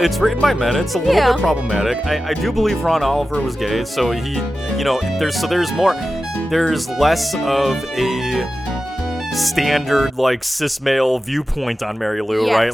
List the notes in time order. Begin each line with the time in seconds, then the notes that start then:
0.06 A1 E3 G3 C#4 E4 A4 C#5
0.25 B4
0.37 E3 G3 C#4 E4 G4 A4
0.58 C#4 E4 A4 B4
0.71 E3 G3 C#4 E4 A4 C#5
0.91 C#4 E4 A4 B4
1.04 B1 B2 D#3 F#3 A3 B3 D#4 F#4 A4
1.23 A#4
1.36 B2 D#3 F#3 A3 B3 D#4 F#4 A4 B4
1.57 A3 D#4 F#4 C#5
1.69 B2 D#3 F#3 A3 B3 D#4 F#4 A4 D#5
1.90 A3 D#4 F#4 E5
2.03 E2 E3 B3 D4 G#4 B4 F#5
2.35 C#2 E3 B3 D4 G#4 B4
2.56 B3 D4 G#4
2.68 B1 E3 B3 D4 G#4 B4
2.88 B3 D4 G#4
3.01 A1 C#3 E3 G#3 A3 C#4 E4 G#4 A4
3.33 C#3 E3 G#3 A3 C#4 E4 G#4 A4
3.54 A3 C#4 G#4 C5
3.67 C#3 E3 G#3 A3 C#4 E4 G#4 A4 C#5
3.88 A3 C#4 G#4 E5
4.01 C#2 C#3 G#3 B3 F4 G#4 F5
4.22 G#4
4.34 C#3 G#3 B3 F4 G#4 B4
4.55 B3 F4 G#4 D5
4.68 C#3 G#3 B3 F4 G#4 C#5
4.88 B3 F4 G#4 D5
5.01 F#2 C#3 F#3 A3 C#4 G#4 E5
5.23 D5
5.34 C#3 F#3 A3 C#4 G#4 F#5
5.54 A3 C#4 G#4 A5
5.67 C#3 F#3 A3 C#4 G#4 G#5
5.88 A3 C#4 G#4 F#5
6.00 E2 E3 G#3 B3 E4 G#4 E5
6.23 G#5
6.34 E3 G#3 B3 E4 G#4
6.54 B3 E4 G#4
6.67 E3 G#3 B3 E4 G#4
6.87 B3 E4 G#4 F#5
7.00 D2 D3 A3 D4 F4 A4 F5
7.22 E5
7.32 D3 A3 D4 F4 A4
7.52 D4 F4 A4 D5
7.65 D3 A3 D4 F4 A4
7.86 D4 F4 A4
7.98 B1 B2 D#3 F#3 A3 B3 D#4 F#4 A4 B5
8.21 A5
8.31 B2 D#3 F#3 A3 B3 D#4 F#4 A4 G#5
8.52 A3 D#4 F#4
8.65 B2 D#3 F#3 A3 B3 D#4 F#4 A4 F#5
8.85 A3 D#4 F#4
8.98 E2 E3 B3 D4 G#4 B4
9.20 A5
9.31 E3 B3 D4 G#4 B4 G#5
9.51 B3 D4 G#4 F#5
9.64 E3 B3 D4 G#4 B4
9.85 B3 D4 G#4 E5
9.98 A1 C#3 E3 G#3 A3 C#4 E4 G#4 A4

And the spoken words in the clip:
it's written by men. It's a little Yeah. bit problematic. I, I do believe Ron Oliver was gay, so he, you know, there's so there's more, there's less of a standard like cis male viewpoint on Mary Lou, right?